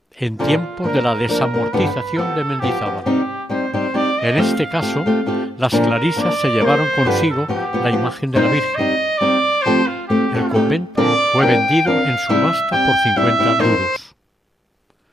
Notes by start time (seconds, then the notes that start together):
0.39 A#2 D3 F3 A#3 D4 F4 A#4
0.84 F3 A#3 D4 A#4
1.29 F3 A#3 D4 A#4
1.53 F3 A#3 D4 A#4
1.73 G2 D3 F3 B3 F4 G4 B4
2.17 F3 B3 F4 G4 A4
2.59 F3 B3 G4
2.64 F4 G4
2.86 F3 B3 F4 G4
3.03 C3 G3 C4 D#4 G4
3.07 G4
3.49 G3 C4 D#4 G4 C5
3.73 G3 C4 D#4 G4 C5
3.94 G3 C4 D#4 G4 D5
4.18 D#5
4.38 F3 A3 C4 F4 G4 F5
4.81 A3 C4 F4 G4
5.06 A3 C4 F4 G4
5.26 A3 C4 F4 G4
5.72 A#2 D3 F3 A#3 D4 A#4
6.16 F3 A#3 D4 A#4 D5
6.60 F3 A#3 D4 A#4
6.64 C5
7.05 G2 D3 F3 B3 F4 G4 B4
7.30 A4
7.48 F3 B3 F4 G4
7.73 F3 B3 F4 G4
7.92 F3 B3 F4 G4
8.34 C3 G3 C4 D#4 G4 C5
8.75 G3 D#5
8.80 C4 D#4 G4
9.18 G3 C4 D5
9.22 D#4 G4
9.62 F3 C5
9.66 A3 C4 F4 G4
9.86 F4
10.07 A3 C4 F4 G4
10.34 A3 C4 F4 G4
10.54 A3 C4 F4 G4
10.97 A#2 D3 F3 C4 D4 A#4 D5
11.41 F3 C4 D4 A#4 G5
11.86 F3 C4 D4 A#4 F5
12.29 C3 G3 C4 E4 G4 E5
12.72 G3 C4 E4 G4 G5
13.16 G3 C4 E4 G4 E5
13.39 G3 C4 E4 G4
13.59 F3 C4 D#4 A#4 C5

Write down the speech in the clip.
en tiempos de la desamortización de Mendizábal. En este caso, las clarisas se llevaron consigo la imagen de la Virgen. El convento fue vendido en subasta por cincuenta duros.